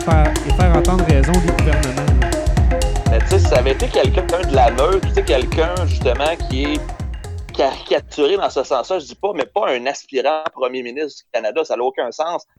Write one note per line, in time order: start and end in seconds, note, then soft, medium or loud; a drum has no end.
0.01 closed hi-hat soft
0.11 kick loud
0.11 closed hi-hat soft
0.25 0.32 D#4 medium
0.25 percussion blips soft
0.25 percussion blips medium
0.36 closed hi-hat medium
0.36 ride medium
0.36 percussion blips medium
0.50 0.56 F1 loud
0.50 0.57 G#4 medium
0.50 closed hi-hat soft
0.50 claves medium
0.60 kick loud
0.60 closed hi-hat medium
0.74 0.84 C4 medium
0.74 0.81 F4 medium
0.74 0.84 F4 medium
0.74 0.84 C5 loud
0.74 percussion blips medium
0.74 percussion blips soft
0.85 1.02 F1 loud
0.85 closed hi-hat loud
0.85 ride medium
0.99 1.02 F4 medium
0.99 closed hi-hat soft
0.99 percussion blips medium
1.09 kick loud
1.09 closed hi-hat soft
1.09 percussion blips soft
1.09 claves medium
1.24 percussion blips medium
1.34 1.43 F1 loud
1.34 1.40 G#4 medium
1.34 closed hi-hat loud
1.34 ride medium
1.48 1.55 D#1 medium
1.48 1.54 C4 medium
1.48 1.53 F4 medium
1.48 1.54 F4 medium
1.48 1.54 C5 loud
1.48 closed hi-hat soft
1.48 percussion blips medium
1.59 1.65 D#4 medium
1.59 finger snap loud
1.59 kick loud
1.59 closed hi-hat soft
1.59 percussion blips medium
1.73 1.79 G#1 loud
1.73 1.77 D#4 medium
1.73 claves medium
1.73 percussion blips medium
1.83 closed hi-hat loud
1.83 ride medium
1.97 2.04 C4 medium
1.97 closed hi-hat soft
1.97 percussion blips soft
2.08 kick loud
2.08 closed hi-hat medium
2.08 percussion blips soft
2.22 2.25 F4 medium
2.22 claves medium
2.22 percussion blips medium
2.32 2.41 D#4 medium
2.32 closed hi-hat medium
2.32 ride medium
2.32 percussion blips medium
2.46 2.53 F1 loud
2.46 closed hi-hat soft
2.57 kick loud
2.57 closed hi-hat medium
2.57 percussion blips medium
2.71 2.80 C4 medium
2.71 2.80 F4 medium
2.71 2.80 C5 loud
2.71 percussion blips soft
2.82 2.98 F1 loud
2.82 2.91 G#4 medium
2.82 closed hi-hat medium
2.82 ride medium
2.82 claves medium
2.96 closed hi-hat soft
2.96 percussion blips soft
3.06 3.15 F4 medium
3.06 kick loud
3.06 closed hi-hat medium
3.20 3.27 D#1 medium
3.20 percussion blips medium
3.31 3.46 F2 medium
3.31 3.34 F4 medium
3.31 closed hi-hat loud
3.31 ride medium
3.45 3.59 D#1 medium
3.45 3.52 D#4 medium
3.45 closed hi-hat soft
3.45 percussion blips medium
3.45 claves medium
3.55 finger snap loud
3.55 kick loud
3.55 closed hi-hat medium
3.69 percussion blips medium
3.80 3.89 F1 loud
3.80 closed hi-hat loud
3.80 ride medium
3.80 percussion blips soft
3.94 4.01 G#4 medium
3.94 closed hi-hat soft
4.05 kick loud
4.05 closed hi-hat medium
4.05 claves medium
4.19 4.25 F4 medium
4.19 percussion blips soft
4.29 closed hi-hat medium
4.29 ride medium
4.29 percussion blips medium
4.43 4.50 F1 loud
4.43 4.46 F4 medium
4.43 closed hi-hat soft
4.54 4.63 D#4 medium
4.54 kick loud
4.54 closed hi-hat medium
4.68 4.77 C4 medium
4.68 4.77 F4 medium
4.68 4.77 C5 loud
4.68 percussion blips soft
4.68 claves medium
4.68 percussion blips medium
4.78 4.95 F1 loud
4.78 closed hi-hat medium
4.78 ride medium
4.92 closed hi-hat soft
4.92 percussion blips medium
5.03 5.12 G#4 medium
5.03 kick loud
5.03 closed hi-hat medium
5.17 5.24 D#1 loud
5.17 percussion blips medium
5.27 5.36 G#1 medium
5.27 5.37 F4 medium
5.27 closed hi-hat medium
5.27 ride medium
5.27 claves medium
5.41 5.48 F1 loud
5.41 closed hi-hat soft
5.41 percussion blips medium
5.52 5.56 F4 medium
5.52 finger snap loud
5.52 kick loud
5.52 closed hi-hat medium
5.52 percussion blips soft
5.66 5.73 D#4 medium
5.66 percussion blips soft
5.77 5.92 F2 medium
5.77 closed hi-hat medium
5.77 ride medium
5.91 5.97 C2 loud
5.91 closed hi-hat soft
5.91 claves medium
6.01 kick loud
6.01 closed hi-hat medium
6.01 percussion blips medium
6.15 6.22 G#4 medium
6.15 percussion blips medium
6.26 closed hi-hat medium
6.26 ride medium
6.26 percussion blips medium
6.40 6.47 F1 loud
6.40 6.47 F4 medium
6.40 closed hi-hat soft
6.40 percussion blips soft
6.50 kick loud
6.50 closed hi-hat medium
6.50 claves medium
6.64 6.74 C4 medium
6.64 6.67 F4 medium
6.64 6.74 F4 medium
6.64 6.74 C5 loud
6.64 percussion blips medium
6.75 6.92 F1 loud
6.75 6.84 D#4 medium
6.75 closed hi-hat medium
6.75 ride medium
6.89 closed hi-hat soft
6.89 percussion blips medium
7.00 kick loud
7.00 closed hi-hat medium
7.14 7.20 D#1 medium
7.14 claves medium
7.14 percussion blips soft
7.24 7.40 F2 medium
7.24 7.33 G#4 medium
7.24 closed hi-hat medium
7.24 ride medium
7.24 percussion blips soft
7.38 7.52 D#1 medium
7.38 closed hi-hat soft
7.49 7.58 F4 medium
7.49 finger snap loud
7.49 kick loud
7.49 closed hi-hat medium
7.63 percussion blips medium
7.73 7.82 F1 medium
7.73 7.77 F4 medium
7.73 closed hi-hat medium
7.73 ride medium
7.73 percussion blips medium
7.73 claves medium
7.87 7.94 D#4 medium
7.87 closed hi-hat soft
7.98 kick loud
7.98 closed hi-hat medium
8.12 percussion blips soft
8.12 percussion blips medium
8.22 closed hi-hat medium
8.22 ride medium
8.22 percussion blips medium
8.37 8.43 F1 loud
8.37 8.43 G#4 medium
8.37 closed hi-hat soft
8.37 claves medium
8.47 kick loud
8.47 closed hi-hat medium
8.61 8.71 C4 medium
8.61 8.71 F4 medium
8.61 8.68 F4 medium
8.61 8.71 C5 loud
8.61 percussion blips medium
8.61 percussion blips soft
8.72 9.12 F1 loud
8.72 closed hi-hat medium
8.72 ride medium
8.86 8.89 F4 medium
8.86 closed hi-hat soft
8.86 percussion blips medium
8.96 9.05 D#4 medium
8.96 kick loud
8.96 closed hi-hat medium
8.96 percussion blips soft
8.96 claves medium
9.10 9.24 C2 loud
9.10 percussion blips medium
9.21 closed hi-hat medium
9.21 ride medium
9.35 9.42 D#1 loud
9.35 9.38 G4 medium
9.35 closed hi-hat soft
9.35 percussion blips loud
9.46 finger snap loud
9.46 kick loud
9.46 closed hi-hat medium
9.46 percussion blips medium
9.59 9.62 C4 medium
9.59 closed hi-hat soft
9.59 claves medium
9.59 percussion blips medium
9.70 closed hi-hat medium
9.70 ride medium
9.84 9.87 F4 medium
9.84 closed hi-hat soft
9.84 percussion blips soft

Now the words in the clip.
faire, et faire entendre raison les gouvernements. Là. Mais tu sais, si ça avait été quelqu'un de la meute, tu sais, quelqu'un justement qui est caricaturé dans ce sens-là, je dis pas, mais pas un aspirant premier ministre du Canada, ça n'a aucun sens.